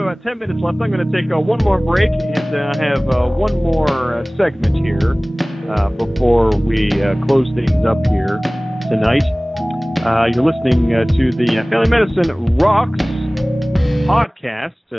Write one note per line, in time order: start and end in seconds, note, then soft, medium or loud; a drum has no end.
0.00 0.11 E3 medium
0.00 0.10 F#3 medium
0.00 0.10 A#3 loud
0.00 0.10 E4 loud
0.44 0.83 F#2 medium
0.44 0.79 B2 medium
0.44 0.80 D#3 medium
0.48 0.82 F#3 medium
0.48 0.84 A3 medium
0.48 0.87 D#4 medium
0.80 1.49 B2 medium
0.80 1.50 D#3 medium
0.80 1.51 F#3 medium
0.85 1.52 A3 medium
0.85 0.93 C#4 medium
0.93 1.56 D#4 loud
1.58 2.15 E1 medium
1.58 2.60 B2 medium
1.58 2.60 E3 medium
1.58 2.61 F#3 medium
1.58 2.00 B4 medium
1.58 kick loud
1.58 closed hi-hat medium
1.63 2.62 G#3 medium
1.63 2.63 D#4 loud
1.97 2.77 D#5 loud
1.97 kick medium
1.97 closed hi-hat medium
2.20 closed hi-hat soft
2.35 snare loud
2.35 closed hi-hat medium
2.70 3.10 B2 medium
2.70 3.11 E3 medium
2.70 3.12 F#3 medium
2.70 closed hi-hat medium
2.75 3.12 G#3 medium
2.75 3.13 C#4 medium
2.75 3.14 C#5 medium
2.96 3.10 F#1 medium
2.96 closed hi-hat soft
3.11 3.80 E1 loud
3.11 4.22 C5 medium
3.11 kick medium
3.11 closed hi-hat medium
3.47 4.49 E2 medium
3.47 4.49 C3 medium
3.47 4.50 E3 medium
3.47 4.51 A3 medium
3.47 closed hi-hat medium
3.52 4.51 B2 medium
3.52 4.52 E4 medium
3.73 closed hi-hat soft
3.87 snare loud
3.87 closed hi-hat medium
4.26 closed hi-hat medium
4.61 5.18 F#1 loud
4.61 5.63 C#3 loud
4.61 5.64 E3 loud
4.61 5.65 F#3 medium
4.61 kick loud
4.61 closed hi-hat medium
4.66 5.66 A#3 loud
4.66 4.74 D#4 medium
4.74 5.45 E4 loud
5.01 kick medium
5.01 closed hi-hat medium
5.23 closed hi-hat soft
5.39 snare loud
5.39 closed hi-hat medium
5.63 5.77 E4 medium
5.63 5.77 A#4 medium
5.77 6.00 G#4 medium
5.77 6.00 C#5 medium
5.77 kick medium
5.77 closed hi-hat medium
6.00 6.14 G#1 medium
6.00 6.37 E4 medium
6.00 6.37 A#4 medium
6.00 closed hi-hat soft
6.16 6.84 F#1 medium
6.16 closed hi-hat medium
6.50 6.90 F#2 medium
6.50 6.87 B2 medium
6.50 6.89 D#3 medium
6.50 closed hi-hat medium
6.54 6.90 F#3 medium
6.54 6.92 A3 medium
6.54 6.93 D#4 medium
6.77 closed hi-hat soft
6.88 7.57 B2 medium
6.88 7.58 D#3 medium
6.88 7.59 F#3 medium
6.88 snare loud
6.88 closed hi-hat medium
6.93 7.60 B1 loud
6.93 7.60 A3 medium
6.93 7.60 D#4 loud
7.29 closed hi-hat medium
7.64 8.66 B2 medium
7.64 8.67 E3 medium
7.64 8.68 F#3 medium
7.64 kick loud
7.64 closed hi-hat medium
7.68 8.22 E2 loud
7.68 8.69 G#3 medium
7.68 7.77 C#4 medium
7.68 8.08 D#5 medium
7.77 8.73 D#4 loud
8.05 8.78 F#5 loud
8.05 kick medium
8.05 closed hi-hat medium
8.28 closed hi-hat soft
8.43 snare loud
8.43 closed hi-hat medium
8.79 9.18 B2 medium
8.79 9.19 E3 medium
8.79 9.20 F#3 medium
8.79 closed hi-hat medium
8.84 9.22 D#3 medium
8.84 9.21 G#3 medium
8.84 9.22 E5 medium
9.04 9.18 F#2 medium
9.04 closed hi-hat soft
9.20 9.88 E2 loud
9.20 9.54 D#5 medium
9.20 kick medium
9.20 closed hi-hat medium
9.54 10.56 E2 medium
9.54 10.57 C3 medium
9.54 10.58 E3 medium
9.54 9.58 G#5 medium
9.54 closed hi-hat medium
9.58 10.58 A3 medium
9.58 10.59 B3 medium
9.58 10.60 E4 medium
9.58 10.31 F#5 loud
9.82 closed hi-hat soft
9.96 snare loud
9.96 closed hi-hat medium
10.33 10.71 E5 medium
10.33 closed hi-hat medium
10.69 11.26 F#2 loud
10.69 11.71 C#3 loud
10.69 11.72 E3 loud
10.69 11.72 F#3 loud
10.69 kick loud
10.69 closed hi-hat medium
10.74 11.73 A#3 loud
10.74 11.74 E4 loud
11.09 kick medium
11.09 closed hi-hat medium
11.32 closed hi-hat soft
11.47 snare loud
11.47 closed hi-hat medium
11.83 12.22 C#3 medium
11.83 12.23 E3 medium
11.83 12.24 F#3 medium
11.83 kick medium
11.83 closed hi-hat medium
11.88 12.25 A#3 medium
11.88 12.25 D#4 medium
12.09 12.22 F#2 medium
12.24 12.92 F#2 medium
12.24 closed hi-hat medium
12.47 kick medium
12.60 12.99 F#2 medium
12.60 12.94 B2 medium
12.60 12.95 D#3 medium
12.60 12.97 F#3 medium
12.60 closed hi-hat medium
12.65 12.99 A3 medium
12.65 13.02 D#4 medium
12.95 13.64 B2 medium
12.95 13.65 D#3 medium
12.95 13.66 F#3 medium
12.95 closed hi-hat medium
13.00 13.34 B1 loud
13.00 13.67 A3 medium
13.00 13.08 C#4 medium
13.00 snare loud
13.08 13.71 D#4 loud
13.34 13.39 C5 medium
13.34 closed hi-hat medium
13.38 13.72 B1 medium
13.38 13.74 C#5 medium
13.62 closed hi-hat soft
13.72 14.24 D2 loud
13.72 14.24 B2 medium
13.72 14.24 E3 medium
13.72 14.24 F#3 medium
13.72 kick loud
13.72 crash medium
13.77 14.24 A3 medium
13.77 13.85 C#4 medium
13.77 14.24 B4 medium
13.85 14.24 D4 medium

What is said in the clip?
about ten minutes left. I'm going to take uh, one more break and have one more segment here before we close things up here tonight. You're listening to the Family Medicine Rocks podcast